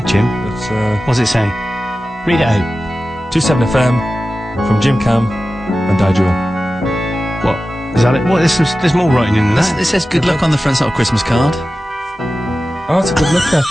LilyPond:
<<
  \new Staff \with { instrumentName = "Bandoneon" } { \time 4/4 \key e \major \tempo 4 = 106 << { gis''8 fis''8 fis''4 dis''4. e''8 | gis''8 fis''8 fis''8 e''8 cis''8 cis''8 a''8 e''8 | fis''8 gis''8 fis''16 e''8. cis''8. a'8. fis''8 | a''8 gis''8 fis''8 e''8 dis''8 dis''4 e''8 |
gis''8 fis''8. e''16 dis''8 e''4. e''8~ | \key e \minor e''8 fis''8 g''8 e''4 dis''8 b'4 | } \\ { <b' dis''>4 <b' dis''>4 <fis' b'>2 | <b' e''>2 <e' a'>2 | cis''4~ cis''16 <gis' cis''>8. <fis' a'>8. <cis' fis'>4~ <cis' fis'>16 | <cis'' e''>2 <fis' a'>8 <fis' a'>4. |
<b' e''>8 b'4. <gis' b'>4. <g' b'>8~ | <g' b'>4. <g' b'>4. <e' g'>4 | } >> }
  \new Staff \with { instrumentName = "Grand piano" } { \clef bass \time 4/4 \key e \major <b,, b, dis fis b fis'>1 | <e, e gis b gis'>2 <a,, a, e a cis' a'>2 | <gis,, gis, e gis cis' gis'>2 <fis, fis a cis' a'>2 | <a,, a, e a cis' a'>2 <b,, b, dis a b fis'>2 |
<e, e gis b gis'>1 | \key e \minor <e, e g b g'>8 r4 <b,, b, e g b g'>8 <e, e g b g'>8 r8 <b,, b, e g b g'>8 r32 gis,,32 a,,32 r32 | }
>>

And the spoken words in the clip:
Jim. That's, uh, What does it say? Read it out. 27FM from Jim Cam and Digel. What? Is that it? What? There's, some, there's more writing in than that. it says good luck on the front. side of Christmas card. Oh, it's a good looker.